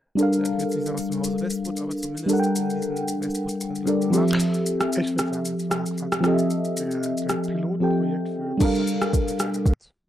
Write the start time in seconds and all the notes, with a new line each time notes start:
0.15 G3 D4 A4, shaker
0.21 A#4 F5
0.33 shaker
0.45 shaker
0.59 shaker
0.71 shaker
0.86 shaker
0.97 shaker
1.12 shaker
1.24 shaker
1.38 shaker
1.50 shaker
1.65 shaker
1.76 shaker
1.91 shaker
2.03 shaker
2.17 shaker
2.26 G3 D4 A4, shaker
2.31 A#4 F#5
2.39 G5, shaker
2.56 shaker
2.70 shaker
2.82 shaker
2.96 shaker
3.08 shaker
3.22 shaker
3.35 shaker
3.49 shaker
3.61 shaker
3.75 shaker
3.86 G3 D4 A4 A#4 D5, shaker
4.02 shaker
4.10 F3 C4 G4, shaker
4.16 A4 E5
4.28 shaker
4.40 shaker
4.54 shaker
4.66 shaker
4.81 cross-stick, shaker
4.93 shaker
5.07 shaker
5.18 cross-stick, shaker
5.33 shaker
5.45 shaker
5.59 shaker
5.71 cross-stick, shaker
5.86 shaker
5.98 shaker
6.12 cross-stick, shaker
6.21 F3 C4 G4, cross-stick, shaker
6.26 A4 D#5
6.34 E5
6.38 shaker
6.50 shaker
6.65 shaker
6.77 shaker
6.91 shaker
7.03 shaker
7.17 shaker
7.29 cross-stick, shaker
7.44 shaker
7.80 F3 C4 G4 A4 G5
8.57 G3 D4 A4, kick, crash, shaker
8.63 A#4 F5
8.75 shaker
8.87 shaker
9.02 cross-stick, shaker
9.13 kick, shaker
9.28 shaker
9.39 cross-stick, shaker
9.54 shaker
9.66 kick, shaker